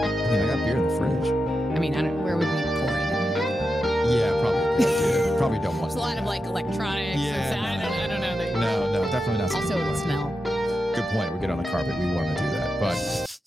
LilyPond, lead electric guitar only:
\new Staff \with { instrumentName = "Lead electric guitar" } { \time 4/4 \key ees \major \tempo 4 = 127 ees''4. r2 r8 | r4 d''4 d''4 c''4 | bes'2.~ bes'8 r8 | r1 |
\key g \minor r8 c''4. bes'4 a'4 | g'8 g'4 r8 bes'4 d''8. r16 | r8 ees''4. d''4 c''4 | }